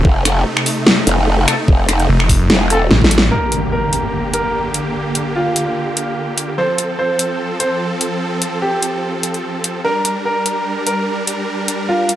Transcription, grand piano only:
3.31 A#4
3.72 A#4
4.33 A#4
5.36 F4
6.58 C5
6.99 C5
7.60 C5
8.62 G4
9.84 A#4
10.25 A#4
10.87 A#4
11.89 F4

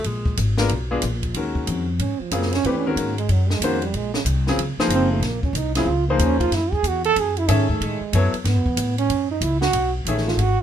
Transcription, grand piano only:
0.58 G#3 B3 D4 F4 A#4
0.91 G#3 B3 D4 F4 G#4
1.36 D#3 G#3 C#4 F#4 A#4
2.32 C#3 F#3 C4 F4 G#4
2.66 E3 A3 D4 G4 B4
2.86 D#3 G#3 C#4 F#4 A#4
3.64 D#3 G#3 C#4 F#4 C5
4.48 C#3 F#3 C4 F4 G#4
4.80 F3 A#3 D#4 G#4 C5
5.76 C#3 F#3 C4 F4 G#4
6.10 F3 A#3 D#4 G#4 C5
7.48 D#3 G#4 A4 C#5 E5
8.14 F#3 B3 E4 A4 C#5
10.08 D#3 A3 G#4 C#5 E5

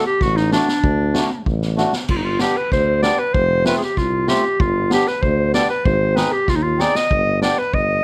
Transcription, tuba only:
0.21 A1
0.84 D2
1.46 A1
2.09 G1
2.72 D2
3.35 F1
3.97 C2
4.60 G1
5.23 D2
5.85 G#1
6.48 D#2
7.11 G1
7.74 G1

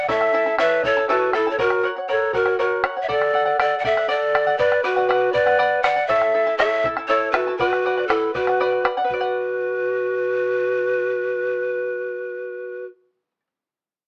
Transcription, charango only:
0.08 E4 A4 C#5 E5 A5
0.33 E4 A4 E5 A5
0.46 E4 A4 A5
0.58 E4 A4 C#5 E5 A5
0.84 E4 A4 E5 A5
0.97 E4 A4 A5
1.09 E4 A4 C#5 E5 A5
1.34 E4 A4 E5 A5
1.47 E4 A4 A5
1.59 A#4 C#5 F#5
1.83 A#4 C#5 F#5
1.96 C#5 F#5
2.08 A#4 C#5 F#5
2.33 A#4 C#5 F#5
2.46 C#5 F#5
2.59 A#4 C#5 F#5
2.83 A#4 C#5 F#5
2.97 C#5 F#5
3.08 A4 D5 F#5
3.33 A4 D5 F#5
3.46 D5 F#5
3.59 A4 D5 F#5
3.84 A4 D5 F#5
3.97 D5 F#5
4.08 A4 D5 F#5
4.34 A4 D5 F#5
4.47 D5 F#5
4.59 B4 D5 F#5
4.83 B4 D5 F#5
4.96 D5 F#5
5.08 B4 D5 F#5
5.33 B4 D5 F#5
5.46 D5 F#5
5.59 B4 D5 F#5
5.84 B4 D5 F#5
5.96 D5 F#5
6.09 E4 A4 C#5 E5 A5
6.34 E4 A4 E5 A5
6.47 E4 A4 A5
6.59 E4 A4 C#5 E5 A5
6.84 E4 A4 E5 A5
6.97 E4 A4 A5
7.09 E4 A4 C#5 E5 A5
7.34 E4 A4 E5 A5
7.47 E4 A4 A5
7.59 B4 D5 F#5
7.85 B4 D5 F#5
7.97 D5 F#5
8.09 B4 D5 F#5
8.34 B4 D5 F#5
8.48 D5 F#5
8.60 B4 D5 F#5
8.84 B4 D5 F#5
8.97 D5 F#5
9.04 B4
9.14 D5
9.21 F#5

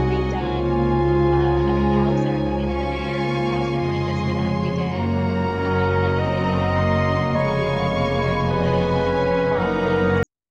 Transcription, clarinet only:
Already playing: F#4
0.41 F4
2.12 D#4
2.69 F4
4.96 A#4
6.20 D#5
7.35 C#5
8.50 B4
9.58 A#4

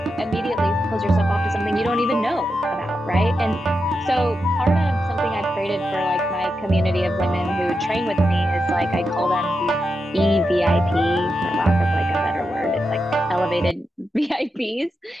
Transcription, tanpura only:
Already playing: D2 A2 D3
0.17 D2
0.70 A2
1.22 D3
1.76 D3
2.26 D2
2.80 A2
3.30 D3
3.83 D3
4.35 D2
4.67 A2
5.18 D3
5.71 D3
6.21 D2
6.72 A2
7.22 D3
7.74 D3
8.24 D2
8.74 A2
9.23 D3
9.74 D3
10.25 D2
10.76 A2
11.25 D3
11.75 D3
12.24 D2
12.75 A2
13.26 D3

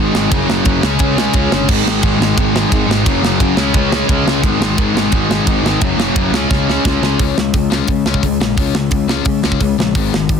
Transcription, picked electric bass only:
Already playing: G#1
0.14 G#1
0.31 F#1
0.49 F#1
0.66 F#1
0.83 C#2
0.99 C#2
1.34 C#2
1.52 G1
1.69 G#1
1.86 G#1
2.03 G#1
2.19 G#1
2.37 G#1
2.72 G#1
2.88 G#1
3.06 F#1
3.23 F#1
3.40 F#1
3.57 C#2
3.75 C#2
4.09 C#2
4.27 C#2
4.44 G#1
4.60 G#1
4.78 G#1
4.95 G#1
5.13 G#1
5.47 G#1
5.62 G#1
5.82 F#1
5.96 F#1
6.16 F#1
6.31 C#2
6.50 C#2
6.85 C#2
7.02 C#2
7.20 C#2
7.37 C#2
7.54 C#2
7.88 C#3
8.05 C#2
8.23 C#2
8.40 A#1
8.57 C#2
8.75 C#2
8.91 C#2
9.26 C#3
9.45 C#2
9.60 C#2
9.78 A#1
9.95 G#1
10.12 G#1
10.29 G#1

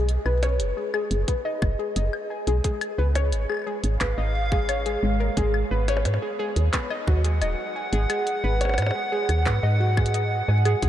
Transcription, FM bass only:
Already playing: B1
0.26 B1
0.60 F#1
1.11 F#1
1.62 F#1
1.96 F#1
2.47 B1
2.98 C#2
3.33 G#1
3.84 G#1
4.01 G#1
4.18 G#1
5.03 G#1
5.37 G#1
5.71 G#1
6.05 G#2
6.56 D#2
7.08 D#2
7.42 D#1
7.93 G#1
8.44 G#1
8.78 G#2
9.29 D#2
9.46 G#2
9.63 G#2
10.48 G#2
10.83 B1

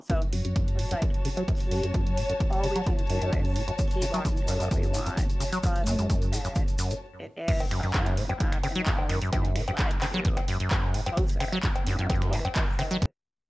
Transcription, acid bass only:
0.10 F#2
0.33 F#2
0.45 F#2
0.56 F#2
0.79 A2
0.91 F#2
1.25 C#3
1.37 F#3
1.48 F#2
1.71 F#2
1.83 F#2
1.94 F#2
2.17 A2
2.30 F#2
2.64 C#3
2.76 F#3
2.86 F#2
3.09 F#2
3.22 F#2
3.33 F#2
3.56 A2
3.68 F#2
4.02 C#3
4.14 F#3
4.25 F#2
4.48 F#2
4.60 F#2
4.71 F#2
4.94 A2
5.06 F#2
5.40 C#3
5.52 F#3
5.63 F#2
5.87 F#2
5.99 F#2
6.10 F#2
6.32 A2
6.45 F#2
6.79 F#2
6.91 B2
7.48 F#2
7.71 F#2
7.83 F#2
8.17 A2
8.30 F#2
8.64 C#3
8.76 F#3
8.87 F#2
9.10 F#2
9.22 F#2
9.33 F#2
9.56 A2
9.68 F#2
10.02 C#3
10.14 F#3
10.25 F#2
10.48 F#2
10.60 F#2
10.94 A2
11.06 F#2
11.40 C#3
11.52 F#3
11.63 F#2
11.87 F#2
11.99 F#2
12.10 F#2
12.33 A2
12.45 F#2
12.79 C#3
12.91 F#3
13.02 F#2

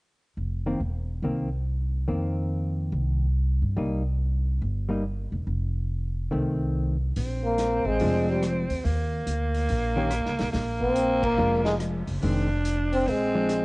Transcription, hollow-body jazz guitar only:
0.66 D#3 A#3 C4
1.24 D#3 A#3 C4
2.08 D#3 A#3 C4
3.77 G3 A#3 D#4
4.89 G3 A#3 D#4
6.31 D#3 A3 C4
8.01 F3 G#3 D4
9.96 D#3 A#3 C#4 G4
11.38 F3 G#3 D4
12.23 D#3 G#3 C4
13.35 F3 G#3 D4

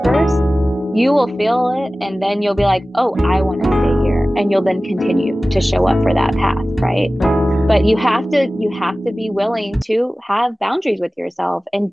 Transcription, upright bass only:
0.04 C#2
2.58 B1
3.19 C#2
3.64 F#1
5.43 F#1
5.88 G#1
6.32 F#1
6.77 B1
7.22 C#2
9.74 B1

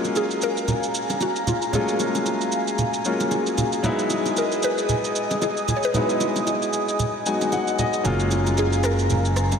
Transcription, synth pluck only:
0.17 G#4
0.43 A#4
1.22 F#4
1.48 F4
1.75 G#4
4.38 A#4
4.64 B4
5.43 G#4
5.77 C#5
5.85 B4
8.59 G#4
8.85 A#4

